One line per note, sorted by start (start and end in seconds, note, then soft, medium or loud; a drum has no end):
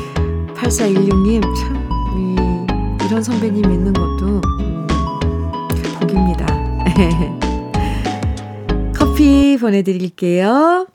0.00 0.16 C#3 medium
0.00 0.79 B3 medium
0.00 0.23 E4 medium
0.00 0.23 G#4 medium
0.16 0.44 E2 loud
0.16 0.60 E3 medium
0.16 1.49 E3 medium
0.16 0.60 B3 medium
0.16 0.61 D4 medium
0.16 0.61 G#4 loud
0.16 kick medium
0.64 0.81 E3 medium
0.64 0.81 B3 medium
0.64 0.81 D4 medium
0.64 0.81 G#4 medium
0.64 kick loud
0.64 cross-stick medium
0.79 1.49 B3 medium
0.79 1.50 D4 medium
0.79 1.50 G#4 medium
0.79 snare loud
0.96 1.12 E3 medium
0.96 1.12 B3 medium
0.96 1.12 D4 medium
0.96 1.12 G#4 medium
1.11 1.39 B1 medium
1.11 1.23 C#6 medium
1.11 kick medium
1.42 1.85 B1 loud
1.42 2.68 B2 medium
1.42 2.01 F#3 medium
1.42 2.01 B3 medium
1.42 2.01 D4 medium
1.42 2.01 A4 loud
1.42 1.66 B5 medium
1.74 2.04 A3 medium
1.74 2.76 D4 medium
1.74 2.36 F#4 medium
1.91 2.19 A1 medium
1.91 2.14 B5 medium
2.06 2.76 A3 medium
2.37 2.52 B1 loud
2.37 2.55 F#3 medium
2.37 2.55 B3 medium
2.37 2.55 D4 medium
2.37 2.75 F#4 medium
2.37 2.55 A4 medium
2.37 2.61 A5 medium
2.68 2.97 G#1 medium
2.68 4.02 G#2 medium
2.68 3.56 F#3 medium
2.68 3.56 C4 medium
2.68 3.57 D#4 medium
2.68 3.57 G#4 loud
2.68 2.81 G#5 medium
3.00 3.13 A#5 medium
3.00 snare loud
3.17 cross-stick medium
3.32 4.02 F#3 medium
3.32 4.02 C4 medium
3.32 4.03 D#4 medium
3.32 snare medium
3.63 3.92 G#1 loud
3.63 3.93 F#3 medium
3.63 3.93 C4 medium
3.63 3.93 D#4 medium
3.63 3.93 G#4 medium
3.95 4.38 C#2 loud
3.95 5.21 C#3 medium
3.95 4.53 E3 medium
3.95 4.54 B3 medium
3.95 4.54 C#4 medium
3.95 5.21 C#4 medium
3.95 4.54 G#4 loud
3.95 5.21 B4 medium
3.95 6.46 E5 medium
3.95 4.19 C#6 medium
3.95 kick loud
4.43 4.71 B1 medium
4.43 4.55 D6 medium
4.43 kick medium
4.58 5.28 G#3 medium
4.58 5.53 B3 medium
4.58 5.29 E4 medium
4.90 5.05 C#2 medium
4.90 5.08 E3 medium
4.90 5.08 B3 medium
4.90 5.08 C#4 medium
4.90 5.08 G#4 medium
4.90 5.02 C#6 medium
4.90 snare loud
5.07 5.18 B5 medium
5.21 5.50 E2 loud
5.21 5.66 E3 medium
5.21 6.55 E3 medium
5.21 5.66 B3 medium
5.21 5.66 D4 medium
5.21 6.47 D4 medium
5.21 5.66 G#4 loud
5.21 6.47 G#4 medium
5.21 kick medium
5.53 6.55 B3 medium
5.53 5.66 B5 medium
5.70 5.86 E3 medium
5.70 5.86 B3 medium
5.70 5.86 D4 medium
5.70 5.86 G#4 medium
5.70 kick medium
5.85 snare loud
6.01 6.18 E3 medium
6.01 6.18 B3 medium
6.01 6.18 D4 medium
6.01 6.18 G#4 medium
6.16 6.44 B1 medium
6.16 6.29 G#5 medium
6.48 6.91 B1 loud
6.48 7.74 B2 medium
6.48 7.06 F#3 medium
6.48 7.06 B3 medium
6.48 7.73 B3 medium
6.48 7.06 D4 medium
6.48 7.73 A4 medium
6.48 7.07 A4 loud
6.48 7.73 D5 medium
6.48 6.60 A5 medium
6.48 kick loud
6.48 closed hi-hat medium
6.79 6.92 A5 medium
6.96 7.24 A1 loud
6.96 7.20 B5 medium
6.96 kick medium
7.11 7.81 A3 medium
7.11 7.81 D4 medium
7.11 7.82 F#4 medium
7.11 closed hi-hat medium
7.42 7.57 B1 loud
7.42 7.61 F#3 medium
7.42 7.61 B3 medium
7.42 7.61 D4 medium
7.42 7.61 A4 medium
7.42 7.66 A5 medium
7.42 snare loud
7.74 8.02 G#1 loud
7.74 9.07 G#2 medium
7.74 8.62 F#3 loud
7.74 8.99 C4 medium
7.74 8.62 C4 medium
7.74 8.62 D#4 medium
7.74 8.99 G#4 medium
7.74 8.62 G#4 loud
7.74 8.99 F#5 medium
7.74 7.87 G#5 medium
7.74 kick medium
7.74 closed hi-hat medium
8.06 9.07 C4 medium
8.06 8.18 F#5 medium
8.06 snare loud
8.23 kick loud
8.37 closed hi-hat medium
8.69 8.97 G#1 loud
8.69 8.98 F#3 medium
8.69 8.98 C4 medium
8.69 8.98 D#4 medium
8.69 8.98 G#4 medium
9.00 9.43 C#2 loud
9.00 9.43 C#3 medium
9.00 9.43 E3 loud
9.00 9.43 B3 medium
9.00 9.43 C#4 medium
9.00 9.43 G#4 loud
9.00 9.43 B4 medium
9.00 9.43 E5 medium
9.00 9.24 C#6 loud
9.00 kick loud
9.00 closed hi-hat medium
9.00 maracas medium
9.17 maracas soft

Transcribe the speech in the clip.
8416님, 참, 이, 이런 선배님 있는 것도, 음, 복입니다. 커피 보내드릴게요.